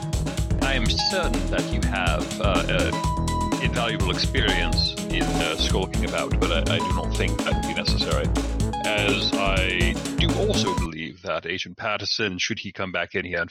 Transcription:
Already playing: G#3 E4 F#4 D#5
0.02 D#3, closed hi-hat
0.13 E1 D#3, kick, closed hi-hat
0.26 snare, closed hi-hat, high conga
0.37 kick, closed hi-hat
0.50 E1, kick, closed hi-hat, high conga
0.62 snare, closed hi-hat
0.75 closed hi-hat
0.86 E2 E3, kick, closed hi-hat
0.99 G#5, closed hi-hat
1.10 G#3 G#5, closed hi-hat
1.23 E1, closed hi-hat
1.34 D#4, snare, closed hi-hat
1.47 closed hi-hat
1.58 E3, snare, closed hi-hat
1.71 B1, closed hi-hat, high conga
1.83 B3, kick, closed hi-hat
1.96 closed hi-hat
2.07 E1 E3 G#4, kick, closed hi-hat
2.20 snare, closed hi-hat, high conga
2.31 G#3, closed hi-hat
2.44 E1, kick, closed hi-hat, high conga
2.55 snare, closed hi-hat
2.68 D#3, closed hi-hat
2.79 E2 E3, snare, closed hi-hat
2.92 E3 B5, snare, closed hi-hat
3.04 E1 D#3 B5, kick, closed hi-hat
3.17 E1 E3, closed hi-hat
3.28 B5, closed hi-hat
3.40 G#3 B5, closed hi-hat
3.52 E3, snare, closed hi-hat
3.65 B1, kick, closed hi-hat, high conga
3.75 E3, snare, closed hi-hat
3.89 D#3, closed hi-hat
4.00 E1 D#3, kick, closed hi-hat
4.13 snare, closed hi-hat, high conga
4.24 kick, closed hi-hat
4.37 E1, kick, closed hi-hat, high conga
4.48 G#5, snare, closed hi-hat
4.62 closed hi-hat
4.73 E2 E3, kick, closed hi-hat
4.86 closed hi-hat
4.97 G#3, closed hi-hat, high conga
5.10 E1, closed hi-hat
5.21 E3 F#5, snare, closed hi-hat
5.27 snare, closed hi-hat
5.34 F#5, snare, closed hi-hat
5.39 snare, closed hi-hat
5.45 D#4, closed hi-hat, open hi-hat
5.58 B1, closed hi-hat, high conga
5.70 E3, kick, closed hi-hat
5.83 closed hi-hat
5.94 A1 A3 C#4 B4, kick, closed hi-hat
6.07 snare, closed hi-hat, high conga
6.18 C#4, closed hi-hat
6.31 A1, kick, closed hi-hat, high bongo, high conga
6.42 snare, closed hi-hat
6.55 G#3, closed hi-hat
6.66 A2 A3, snare, closed hi-hat, high bongo
6.79 A3 B5, snare, closed hi-hat
6.90 A1 G#3 B5, kick, closed hi-hat
7.04 A1 A3, closed hi-hat
7.15 closed hi-hat, high bongo
7.28 D#4, closed hi-hat
7.39 A3, snare, closed hi-hat
7.52 E1 G#5, kick, closed hi-hat, high bongo, high conga
7.63 A3, snare, closed hi-hat
7.76 G#3, closed hi-hat
7.87 A1 G#3, kick, closed hi-hat
8.01 snare, closed hi-hat, high bongo, high conga
8.11 kick, closed hi-hat
8.24 A1, kick, closed hi-hat, high conga
8.35 snare, closed hi-hat, high bongo
8.49 closed hi-hat
8.60 A2 A3, kick, closed hi-hat
8.73 G#5, closed hi-hat
8.84 D#4 G#5, closed hi-hat, high bongo
8.97 A1, closed hi-hat
9.08 G#3, snare, closed hi-hat
9.21 closed hi-hat, high bongo
9.32 A3, snare, closed hi-hat
9.46 E1, closed hi-hat, high conga
9.57 E4, kick, closed hi-hat
9.69 closed hi-hat, high bongo
9.80 A1 A3 A4, kick, closed hi-hat
9.94 snare, closed hi-hat, high conga
10.05 C#4, closed hi-hat, high bongo
10.18 A1, kick, closed hi-hat, high conga
10.29 snare, closed hi-hat
10.42 G#3, closed hi-hat
10.54 A2 A3, snare, closed hi-hat, high bongo
10.66 A3 B5, snare, closed hi-hat
10.78 A1 G#3 B5, kick, closed hi-hat

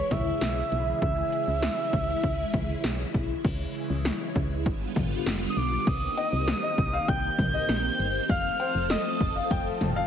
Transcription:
Already playing: C#3 E3 G#3 E4 C#5
0.11 C#2 E5, kick, closed hi-hat, mid tom
0.41 B1, snare, closed hi-hat
0.72 B1, closed hi-hat
1.02 C#2 E5, kick, closed hi-hat
1.32 closed hi-hat
1.48 C#2
1.63 snare, closed hi-hat
1.93 C#2, kick, closed hi-hat
2.23 C#2, kick, closed hi-hat
2.53 C#2, kick, closed hi-hat, mid tom
2.84 B1, snare, closed hi-hat
3.14 B1, kick, closed hi-hat
3.45 C#2 C#3 E3 G#3 E4, kick, closed hi-hat, crash
3.75 closed hi-hat
3.90 C#2
4.05 snare, closed hi-hat
4.36 C#2, kick, closed hi-hat
4.66 G1 D3 G3 B3 F4, kick, closed hi-hat
4.96 G1, kick, closed hi-hat, mid tom
5.26 F1, snare, closed hi-hat
5.50 D#6
5.57 B1 D6, closed hi-hat
5.87 C2 D#3 A#3 C4 G4 D#6, kick, closed hi-hat, crash
6.17 D#5, closed hi-hat, cowbell
6.33 C2
6.48 snare, closed hi-hat
6.63 D#5
6.78 C2, kick, closed hi-hat
6.93 F5
7.08 C2 G5 G6, kick, closed hi-hat
7.38 C2, kick, closed hi-hat, mid tom
7.54 D#5
7.69 A#1, snare, closed hi-hat
7.99 G1, closed hi-hat
8.29 F1 F3 A3 A4 F5 F6, kick, closed hi-hat
8.60 C5, closed hi-hat, cowbell
8.75 F1
8.90 D#5 D#6, snare, closed hi-hat
9.20 F1, kick, closed hi-hat
9.36 F5
9.51 F1 G5, kick, closed hi-hat
9.81 F1, closed hi-hat, mid tom
9.96 F5

